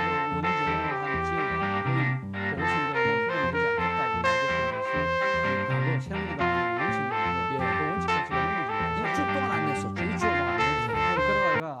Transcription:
Already playing: fingered electric bass F2, trumpet A4
0.07 clean electric guitar C4 F4 A4
0.32 fingered electric bass F2
0.43 clean electric guitar F3 C4 F4 A4, trumpet A4
0.66 fingered electric bass E2, clean electric guitar G3 C4 E4 G4
0.79 clean electric guitar C4 E4 G4
0.91 trumpet G4
1.03 clean electric guitar C4 E4 G4
1.13 fingered electric bass E2
1.37 clean electric guitar G3 C4 E4 G4
1.50 fingered electric bass E2
1.60 fingered electric bass G2, clean electric guitar G3 A#3 D4 A#4
1.85 fingered electric bass C3, clean electric guitar G3 A#3 D4 A#4
1.97 clean electric guitar A#3 D4 A#4
2.22 fingered electric bass G2
2.34 clean electric guitar G3 A#3 D4 A#4
2.56 fingered electric bass F2, clean electric guitar F3 C4 A4, muted clean electric guitar stroke
2.60 trumpet A4
2.69 clean electric guitar C4 F4 A4
2.93 clean electric guitar C4 F4 A4, trumpet A#4
3.05 fingered electric bass A2
3.28 clean electric guitar F3 C4 F4 A4, trumpet C5
3.43 fingered electric bass F2
3.52 trumpet A#4
3.76 fingered electric bass F2, clean electric guitar F3 C4 F4 A4, trumpet A4
3.89 clean electric guitar C4 A4, muted clean electric guitar stroke
4.14 fingered electric bass F2
4.23 clean electric guitar F3 C4 F4 A4, trumpet C5
4.48 fingered electric bass E2, clean electric guitar G3 C4 E4 G4
4.63 clean electric guitar C4 E4 G4
4.72 trumpet C5
4.85 clean electric guitar C4 E4 G4
4.95 fingered electric bass E2
5.21 clean electric guitar G3 C4 E4 G4
5.33 fingered electric bass E2
5.43 fingered electric bass G2, clean electric guitar G3 A#3 D4 A#4
5.68 fingered electric bass C3, clean electric guitar G3 A#3 D4 A#4
5.80 clean electric guitar A#3 D4 A#4
6.06 fingered electric bass E2
6.13 clean electric guitar G3 A#3 D4 A#4
6.39 fingered electric bass F2, clean electric guitar F3 C4 F4 A4, trumpet F4
6.52 clean electric guitar C4 F4 A4
6.77 clean electric guitar C4 F4 A4, trumpet G4
6.88 fingered electric bass A2
7.11 clean electric guitar F3 C4 F4 A4, trumpet A4
7.25 fingered electric bass F2
7.58 fingered electric bass F2, clean electric guitar F3 C4 F4 A4, trumpet G4
7.73 clean electric guitar C4 F4 A4
7.96 fingered electric bass F2
8.08 clean electric guitar F3 C4 F4 A4, trumpet A4
8.30 fingered electric bass E2, clean electric guitar G3 C4 E4 G4, trumpet G4
8.46 clean electric guitar C4 E4 G4
8.69 clean electric guitar C4 E4 G4, trumpet A4
8.80 fingered electric bass E2
9.04 clean electric guitar G3 C4 E4 G4, trumpet G4
9.17 fingered electric bass F#2
9.28 fingered electric bass G2, clean electric guitar A#3 D4 G4
9.51 fingered electric bass A2, clean electric guitar A#3 D4 G4
9.64 clean electric guitar D4 G4
9.76 fingered electric bass G2
9.96 fingered electric bass F2, clean electric guitar A#3 D4 G4
10.20 fingered electric bass F2, clean electric guitar F3 C4 F4, trumpet F4, muted clean electric guitar stroke
10.46 clean electric guitar F3 C4 F4 A4
10.58 fingered electric bass D2, clean electric guitar C4 F4 A4, trumpet A4
10.88 trumpet A#4
10.92 fingered electric bass D2, clean electric guitar F3 C4 F4 A4, trumpet A4
11.17 fingered electric bass D2, trumpet C5
11.41 clean electric guitar F3 C4 F4
11.52 fingered electric bass A2, clean electric guitar C4 F4 A4, trumpet A#4

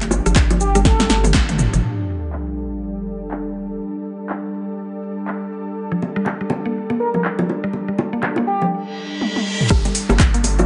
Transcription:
Already playing: analog synth bass G1, ambient pad F3 D4 G4
0.01 synth arpeggio sound A3, clap, closed hi-hat
0.11 high bongo, low bongo, shaker
0.26 analog synth bass G1, synth arpeggio sound F3, cross-stick, closed hi-hat, shaker
0.36 kick, clap, closed hi-hat, low bongo, shaker
0.50 synth arpeggio sound F3, closed hi-hat, high bongo
0.60 analog synth lead G4, shaker
0.75 synth arpeggio sound G3, cross-stick, closed hi-hat, low bongo, shaker
0.85 analog synth lead A4, kick, snare, closed hi-hat, shaker
0.99 synth arpeggio sound G3, snare, closed hi-hat, low bongo
1.10 analog synth bass G1, snare, shaker
1.24 synth arpeggio sound A3, closed hi-hat, mid tom, low bongo, shaker
1.34 kick, snare, clap, closed hi-hat, shaker
1.49 synth arpeggio sound A3, closed hi-hat, mid tom
1.58 mid tom, low bongo, shaker
1.73 analog synth bass G1, synth arpeggio sound F3, closed hi-hat, mid tom, shaker
1.83 ambient pad G3 D4 A4, crash, sub drop
2.08 shaker
2.33 clap
2.57 shaker
2.72 shaker
2.82 shaker
3.06 shaker
3.21 shaker
3.31 clap
3.56 shaker
3.70 shaker
3.80 shaker
4.05 shaker
4.20 shaker
4.29 clap, shaker
4.54 shaker
4.69 shaker
4.79 shaker
5.03 shaker
5.18 shaker
5.28 clap, shaker
5.52 shaker
5.67 shaker
5.77 shaker
5.92 synth arpeggio sound F3
6.01 low bongo, shaker
6.16 synth arpeggio sound G3, shaker
6.26 clap, low bongo
6.41 synth arpeggio sound G3
6.50 low bongo, shaker
6.66 synth arpeggio sound A#3, shaker
6.75 shaker
6.90 synth arpeggio sound A#3, low bongo
7.00 analog synth lead A#4, shaker
7.14 synth arpeggio sound F3, analog synth lead A#4, low bongo, shaker
7.25 clap, shaker
7.39 synth arpeggio sound F3, high bongo, low bongo
7.49 high bongo, shaker
7.64 synth arpeggio sound G3, shaker
7.73 low bongo, shaker
7.88 synth arpeggio sound G3
7.98 high bongo, low bongo, shaker
8.13 synth arpeggio sound A#3, shaker
8.23 clap, low bongo
8.36 synth arpeggio sound A#3, high bongo
8.47 analog synth lead G4, shaker
8.62 synth arpeggio sound F3, low bongo, shaker
8.72 reverse cymbal
9.21 high tom
9.36 high tom
9.61 mid tom
9.70 analog synth bass G1, ambient pad G3 D4 A5, kick, cross-stick, closed hi-hat, downlifter, shaker
9.85 synth arpeggio sound G3, closed hi-hat, low bongo, shaker
9.95 open hi-hat, shaker
10.09 analog synth bass G1, synth arpeggio sound A#3, cross-stick, low bongo, shaker
10.19 kick, clap, closed hi-hat, shaker
10.34 synth arpeggio sound A#3, closed hi-hat, shaker
10.44 open hi-hat, low bongo, shaker
10.59 synth arpeggio sound F3, high bongo, shaker

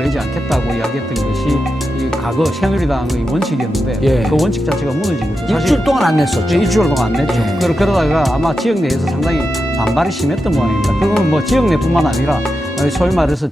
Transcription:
Already playing: synth drone C#3 G3 A#3 C4 E4, synth keys A#3 C4 E4 G4, kamancheh E5
0.04 fretless electric bass C2, kick, djembe tone, shaker
0.20 steel tongue drum A#3, kamancheh C#5, shaker
0.51 fretless electric bass C2, steel tongue drum A#3, kick, closed hi-hat, djembe bass, shaker
0.68 steel tongue drum C4, djembe tone, low woodblock, shaker
0.84 snare, shaker
1.01 steel tongue drum E4, djembe tone
1.15 fretless electric bass G1, synth keys A#3 C#4 E4 G4 C5, kamancheh C5, closed hi-hat, shaker
1.34 steel tongue drum G4, shaker
1.47 fretless electric bass C2, synth keys A#3 E4 G4, steel tongue drum C4, djembe slap, shaker
1.51 synth keys C4
1.66 low woodblock, shaker
1.81 steel tongue drum E4, kamancheh C#5, closed hi-hat, djembe slap, shaker
1.99 shaker
2.13 steel tongue drum A#3, kamancheh C5, snare, shaker
2.30 djembe tone, shaker
2.45 steel tongue drum A#3, closed hi-hat, djembe tone, djembe bass, shaker
2.62 fretless electric bass C2, steel tongue drum C4, djembe slap, djembe tone, low woodblock, shaker
2.77 kick, shaker
2.95 steel tongue drum E4
3.10 fretless electric bass C2, kick, closed hi-hat, shaker
3.27 steel tongue drum G3, snare, shaker
3.42 steel tongue drum A#3, snare, shaker
3.60 low woodblock, shaker
3.74 fretless electric bass G1, synth keys A#3 C#4 E4 G4 C5, steel tongue drum E4, closed hi-hat, djembe bass, shaker
3.93 shaker
4.05 fretless electric bass A#1, synth drone F3 G#3 F4, synth keys A#3 F4 G#4 A#4, steel tongue drum C4, kick, djembe slap, shaker
4.25 snare, low woodblock, shaker
4.39 steel tongue drum F4, closed hi-hat, djembe slap, shaker
4.58 shaker
4.71 steel tongue drum A#3, kamancheh C#5, snare, shaker
4.89 djembe tone, shaker
5.03 steel tongue drum A#3, closed hi-hat, djembe tone, djembe bass, shaker
5.21 fretless electric bass A#1, steel tongue drum C4, kick, djembe tone, low woodblock, shaker
5.36 kamancheh F5, shaker
5.54 steel tongue drum F4
5.68 fretless electric bass A#1, kick, closed hi-hat, djembe bass, shaker
5.85 steel tongue drum A#3, kamancheh G5, djembe tone, shaker
6.01 steel tongue drum C4, snare, shaker
6.18 djembe tone, low woodblock
6.31 fretless electric bass F2, synth keys A#3 C#4 F4 G#4 C5, steel tongue drum F4, kamancheh F5, closed hi-hat, shaker
6.51 shaker
6.63 fretless electric bass A#1, synth keys A#3 F4 G#4, steel tongue drum A#3, djembe slap, shaker
6.67 synth keys C5
6.83 shaker
6.96 steel tongue drum A#3, closed hi-hat, djembe slap, shaker
7.14 steel tongue drum C4, kamancheh F5, low woodblock, shaker
7.29 snare, shaker
7.47 steel tongue drum F4, djembe tone, shaker
7.60 kamancheh E5, closed hi-hat, djembe tone, djembe bass, shaker
7.79 fretless electric bass A#1, steel tongue drum A#3, djembe tone, shaker
7.94 steel tongue drum C4, kick, shaker
8.11 low woodblock
8.25 fretless electric bass A#1, steel tongue drum F4, kick, closed hi-hat, shaker
8.43 snare, shaker
8.58 steel tongue drum A#3, snare, shaker
8.76 shaker
8.89 fretless electric bass F2, synth keys A#3 C#4 F4 G#4 C5, steel tongue drum A#3, closed hi-hat, djembe bass, shaker
9.07 steel tongue drum C4, low woodblock, shaker
9.20 fretless electric bass C2, synth drone G3 A#3 C4 E4, synth keys A#3 C4 E4 G4, kamancheh E5, kick, djembe slap, shaker
9.40 steel tongue drum E4, snare, shaker
9.54 closed hi-hat, djembe slap, shaker
9.72 steel tongue drum A#3, shaker
9.87 steel tongue drum C4, snare, shaker
10.05 djembe tone, low woodblock, shaker
10.19 steel tongue drum E4, closed hi-hat, djembe tone, djembe bass, shaker
10.38 fretless electric bass C2, kick, djembe tone, shaker
10.52 steel tongue drum A#3, kamancheh C5, shaker
10.84 fretless electric bass C2, steel tongue drum A#3, kick, closed hi-hat, djembe bass, shaker
11.02 steel tongue drum C4, kamancheh C#5, djembe tone, low woodblock, shaker
11.17 snare, shaker
11.34 steel tongue drum E4, djembe tone
11.48 fretless electric bass G1, synth keys A#3 C#4 E4 G4 C5, kamancheh C5, closed hi-hat, shaker
11.66 steel tongue drum A#3, shaker
11.80 fretless electric bass C2, synth keys A#3 C4 E4 G4, steel tongue drum C4, kamancheh C#5, djembe slap, shaker
11.99 low woodblock, shaker
12.13 steel tongue drum E4, closed hi-hat, djembe slap, shaker
12.32 shaker
12.45 steel tongue drum A#3, snare, shaker
12.64 djembe tone, shaker
12.78 steel tongue drum A#3, closed hi-hat, djembe tone, djembe bass, shaker
12.95 fretless electric bass C2, steel tongue drum C4, kick, djembe slap, djembe tone, low woodblock, shaker
13.11 kick, shaker
13.27 steel tongue drum E4, shaker

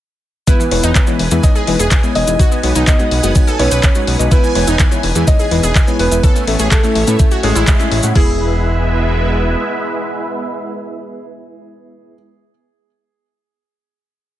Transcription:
0.47 synth stab G#3 B3 E4 B4, grand piano B3 B4, synth pluck E4, supersaw synth G#5, synth texture G#5 G#6, kick, closed hi-hat, cabasa
0.59 synth pluck E3, cabasa
0.71 analog synth bass E1, synth pluck E3, synth stab G#3 B3 E4 C#5, open hi-hat
0.83 analog synth bass E1, synth pluck D#4, closed hi-hat, cabasa
0.95 synth pluck E3, kick, clap, closed hi-hat, cabasa
1.07 synth pluck E3, synth stab G#3 B3 E4 C#5, closed hi-hat, cabasa
1.19 analog synth bass E1, open hi-hat
1.31 analog synth bass E2, synth pluck E3, synth stab G#3 B3 E4 G#4, closed hi-hat, cabasa
1.43 synth pluck E3, synth stab G#3 B3 E4 C#5, grand piano D#4 D#5, kick, closed hi-hat, cabasa
1.55 synth pluck G#4, cabasa
1.67 analog synth bass E1, synth pluck E3, synth stab G#3 B3 E4 B4, open hi-hat
1.79 analog synth bass E1, synth pluck G#4, closed hi-hat, cabasa
1.91 kick, clap, closed hi-hat, cabasa
2.03 synth stab G#3 B3 E4 C#5, closed hi-hat, cabasa
2.15 analog synth bass E1, grand piano D#4 D#5, open hi-hat
2.27 analog synth bass E1, synth stab G#3 B3 E4 E5, closed hi-hat, cabasa
2.39 synth stab G#3 D#4 F#4 B4, synth pluck F#4, supersaw synth B4 F#5 D#6, kick, closed hi-hat, cabasa
2.51 synth pluck B3, cabasa
2.63 analog synth bass B1, synth stab G#3 D#4 F#4 C#5, synth pluck B3, open hi-hat
2.75 analog synth bass B1, synth pluck D#4, closed hi-hat, cabasa
2.87 synth pluck B3, grand piano D#4 D#5, kick, clap, closed hi-hat, cabasa
2.99 synth stab G#3 D#4 F#4 C#5, synth pluck B3, closed hi-hat, cabasa
3.11 analog synth bass B1, open hi-hat
3.23 analog synth bass F#1, synth stab G#3 D#4 F#4 G#4, synth pluck B3, closed hi-hat, cabasa
3.35 synth stab G#3 D#4 F#4 C#5, synth pluck B3, kick, closed hi-hat, cabasa
3.47 synth pluck A4, cabasa
3.59 analog synth bass B1, synth stab G#3 D#4 F#4 B4, synth pluck B3, grand piano C#4 C#5, open hi-hat
3.71 analog synth bass B1, synth pluck B4, closed hi-hat, cabasa
3.83 kick, clap, closed hi-hat, cabasa
3.95 synth stab G#3 D#4 F#4 C#5, closed hi-hat, cabasa
4.07 analog synth bass B1, open hi-hat
4.19 analog synth bass B1, synth stab G#3 D#4 F#4 D#5, closed hi-hat, cabasa
4.31 synth stab B3 B4, grand piano B3 B4, synth pluck E4, supersaw synth G#5, kick, closed hi-hat, cabasa
4.43 synth pluck E3, cabasa
4.55 analog synth bass E1, synth pluck E3, synth stab G#3 B3 E4 C#5, open hi-hat
4.67 analog synth bass E1, synth pluck D#4, closed hi-hat, cabasa
4.79 synth pluck E3, kick, clap, closed hi-hat, cabasa
4.91 synth pluck E3, synth stab G#3 B3 E4 C#5, closed hi-hat, cabasa
5.03 analog synth bass E1, open hi-hat
5.15 analog synth bass E2, synth pluck E3, synth stab G#3 B3 E4 G#4, closed hi-hat, cabasa
5.27 synth pluck E3, synth stab G#3 B3 E4 C#5, grand piano D#4 D#5, kick, closed hi-hat, cabasa
5.39 synth pluck G#4, cabasa
5.51 analog synth bass E1, synth pluck E3, synth stab G#3 B3 E4 B4, open hi-hat
5.63 analog synth bass E1, synth pluck G#4, closed hi-hat, cabasa
5.75 kick, clap, closed hi-hat, cabasa
5.87 synth stab G#3 B3 E4 C#5, closed hi-hat, cabasa
5.99 analog synth bass E1, grand piano B3 B4, open hi-hat
6.11 analog synth bass E1, synth stab G#3 B3 E4 E5, closed hi-hat, cabasa
6.23 synth stab A3 C#4 E4 C#5, synth pluck A4, supersaw synth C#5 E5, kick, closed hi-hat, cabasa
6.35 synth pluck A3, cabasa
6.47 analog synth bass A1, synth pluck A3, synth stab A3 C#4 E4 E5, open hi-hat
6.59 analog synth bass A1, synth pluck G#4, closed hi-hat, cabasa
6.71 synth pluck A3, grand piano A3 A4, kick, clap, closed hi-hat, cabasa
6.83 synth pluck A3, synth stab A3 C#4 E4 E5, closed hi-hat, cabasa
6.95 analog synth bass A1, open hi-hat
7.07 analog synth bass A2, synth pluck A3, synth stab A3 C#4 E4 B4, closed hi-hat, cabasa
7.19 synth pluck A3, synth stab A3 C#4 E4 E5, kick, closed hi-hat, cabasa
7.31 synth pluck F#4, cabasa
7.43 analog synth bass A1, grand piano G#3 G#4, synth pluck A3, synth stab A3 C#4 E4 C#5, open hi-hat
7.55 analog synth bass A1, synth pluck E4, closed hi-hat, cabasa
7.67 kick, clap, closed hi-hat, cabasa
7.79 synth stab A3 C#4 E4 E5, closed hi-hat, cabasa
7.92 analog synth bass A1, open hi-hat
8.03 analog synth bass A2, synth stab A3 C#4 E4 F#5, closed hi-hat, cabasa
8.15 analog synth bass E1, supersaw synth G#3 B3 E4 B4 E5, synth stab G#3 B3 E4 B4, synth pluck E4, grand piano G#4, kick, crash

